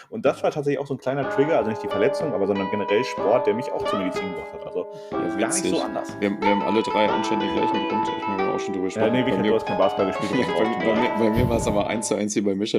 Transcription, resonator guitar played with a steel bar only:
1.91 2.52 D5 medium
2.55 2.85 B4 medium
2.88 3.21 B4 medium
3.21 3.82 D5 medium
3.85 4.15 E5 medium
4.16 4.46 G#4 medium
6.42 6.57 B4 medium
6.60 6.75 A4 medium
6.74 6.89 B4 medium
6.90 7.06 A4 medium
7.08 7.23 B4 medium
7.24 7.39 A4 medium
7.40 7.55 B4 medium
7.57 7.71 A4 medium
7.74 7.88 B4 medium
7.90 8.04 A4 medium
8.07 8.21 B4 medium
8.22 8.36 A4 medium
8.38 9.00 G4 medium
9.67 9.82 G#5 medium
9.82 9.97 F#5 medium
9.99 10.14 E5 medium
10.15 10.30 C#5 medium
10.33 10.47 B4 medium
10.49 10.63 G#4 medium
10.64 10.79 F#4 medium
10.80 10.95 E4 medium
10.96 11.58 E4 medium

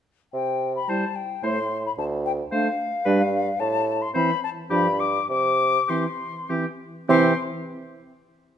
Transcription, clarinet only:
0.90 1.06 E4 soft
1.44 1.60 E4 soft
2.53 2.69 D4 soft
3.06 3.22 D4 medium
4.15 4.31 C4 soft
4.71 4.87 D4 soft
5.90 6.06 C4 soft
6.50 6.66 C4 soft
7.09 7.33 C4 medium

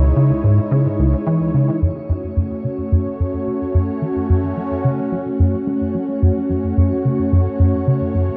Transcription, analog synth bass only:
0.00 0.12 C#2 medium
0.16 0.32 C#3 medium
0.44 0.59 G#2 medium
0.71 0.87 C#3 loud
0.99 1.15 C#2 medium
1.26 1.50 E3 loud
1.54 1.70 C#3 medium
1.82 1.91 F#2 medium
2.09 2.32 F#2 medium
2.36 2.52 F#2 medium
2.64 2.80 C#3 medium
2.92 3.07 F#2 loud
3.19 3.35 F#2 medium
3.47 3.62 C#3 medium
3.74 3.90 F#2 medium
4.01 4.11 E3 medium
4.29 4.53 F#2 medium
4.57 4.72 F#3 medium
4.84 5.00 C#3 medium
5.12 5.27 F#3 loud
5.39 5.55 F#2 medium
5.67 5.90 A3 loud
5.94 6.10 F#3 medium
6.22 6.31 F#2 medium
6.49 6.73 F#2 medium
6.77 6.93 F#2 medium
7.05 7.20 C#3 medium
7.32 7.48 F#2 loud
7.59 7.75 F#2 medium
7.87 8.03 C#3 medium
8.14 8.30 F#2 medium

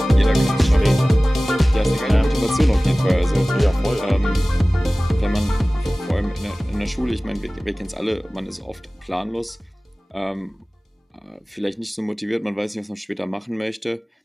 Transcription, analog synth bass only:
0.10 0.20 C2 medium
0.35 0.45 C3 loud
0.49 0.57 C3 medium
0.60 0.79 C2 loud
0.85 0.95 C3 loud
0.98 1.07 C3 medium
1.10 1.20 C2 medium
1.35 1.45 C3 medium
1.48 1.57 C3 loud
1.60 1.70 C2 medium
1.85 1.95 C3 medium
2.10 2.20 C2 medium
2.35 2.45 C3 loud
2.49 2.57 C3 medium
2.60 2.79 C2 medium
2.85 2.95 C3 medium
2.98 3.07 C3 medium
3.10 3.20 C2 medium
3.35 3.45 C3 medium
3.48 3.57 C3 medium
3.60 3.70 C2 medium
3.85 3.95 C3 medium
4.10 4.20 F2 medium
4.35 4.45 F1 loud
4.49 4.57 F1 medium
4.60 4.79 F2 medium
4.85 4.95 F1 loud
4.98 5.07 F1 medium
5.10 5.20 F2 medium
5.35 5.45 F1 loud
5.48 5.57 F1 medium
5.60 5.70 F2 medium
5.85 5.95 F1 medium
6.10 6.20 F2 loud
6.35 6.45 F1 loud
6.48 6.57 F1 medium
6.60 6.79 F2 medium
6.85 6.95 F1 loud
6.98 7.07 F1 medium
7.10 7.20 F2 medium
7.35 7.45 F1 medium
7.48 7.57 F1 medium
7.60 7.70 F2 medium
7.85 7.95 F1 medium
8.10 8.20 F2 medium
8.35 8.45 F1 loud
8.49 8.57 F1 medium
8.60 8.79 F2 medium
8.85 8.95 F1 medium
8.98 9.07 F1 medium
9.10 9.20 F2 medium
9.36 9.45 F1 loud
9.48 9.57 F1 medium
9.60 9.70 F2 medium
9.85 9.95 F1 medium
10.10 10.20 F2 medium
10.35 10.45 F1 loud
10.49 10.57 F1 medium
10.60 10.79 F2 medium
10.85 10.95 F1 medium
10.99 11.07 F1 medium
11.10 11.20 F2 medium
11.35 11.45 F1 medium
11.48 11.57 F1 medium
11.60 11.70 F2 medium
11.86 11.95 F1 medium

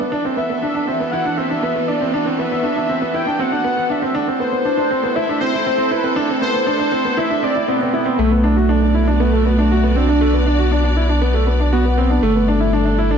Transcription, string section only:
0.00 0.12 G3 medium
0.00 1.74 D4 medium
0.00 4.56 A4 medium
0.12 4.16 E3 medium
0.29 4.16 B3 medium
0.41 5.68 F#4 medium
4.15 8.18 A3 medium
4.29 8.88 E4 medium
4.57 8.19 A4 loud
8.19 13.17 B3 medium
8.31 12.87 F#4 medium
8.69 13.17 D5 medium
12.22 13.17 G3 medium
12.36 13.17 A4 medium
12.45 13.17 D4 medium

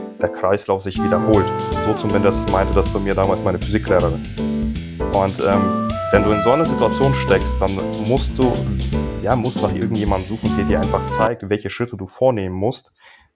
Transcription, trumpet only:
0.98 1.32 G4 medium
1.35 1.70 A4 loud
1.74 2.01 A4 loud
2.00 3.12 E4 medium
5.54 5.93 D5 medium
5.92 6.28 E5 medium
6.31 6.64 E5 loud
6.68 7.63 B4 medium
10.47 10.69 F#4 medium
10.72 10.88 G4 medium
10.86 11.09 A4 medium
11.10 11.27 B4 loud

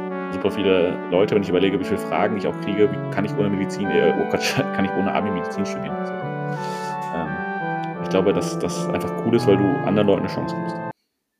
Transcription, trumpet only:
0.10 0.43 C#4 medium
0.44 1.11 D4 medium
1.12 1.48 G3 medium
1.46 1.79 B3 medium
1.80 2.47 C#4 medium
2.48 3.15 E4 medium
3.16 3.82 D4 medium
3.83 4.50 B4 medium
4.51 4.85 D5 medium
4.85 5.21 B4 medium
5.19 5.87 A4 medium
5.88 6.24 D5 medium
6.22 6.58 B4 medium
6.57 6.93 A4 medium
6.92 7.25 F#4 medium
7.26 7.60 G4 medium
7.61 7.95 B4 medium
7.96 8.48 A4 medium
8.65 9.33 A4 medium
9.34 10.02 G#4 medium
10.04 10.91 C5 medium

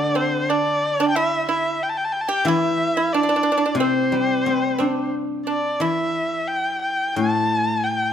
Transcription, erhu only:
0.00 0.18 D5 medium
0.16 0.51 C5 medium
0.49 1.08 D5 medium
1.08 1.17 G5 medium
1.16 1.48 E5 medium
1.49 1.84 E5 medium
1.83 1.91 G5 medium
1.89 1.99 A5 medium
1.97 2.06 G5 medium
2.04 2.14 A5 medium
2.12 2.22 G5 medium
2.21 2.29 A5 medium
2.28 2.48 G5 medium
2.47 3.14 E5 medium
3.13 3.79 D5 medium
3.80 5.10 C5 medium
5.46 5.82 D5 medium
5.81 6.49 E5 medium
6.47 6.81 G5 medium
6.82 7.17 G5 medium
7.15 7.85 A5 medium
7.84 8.13 G5 medium

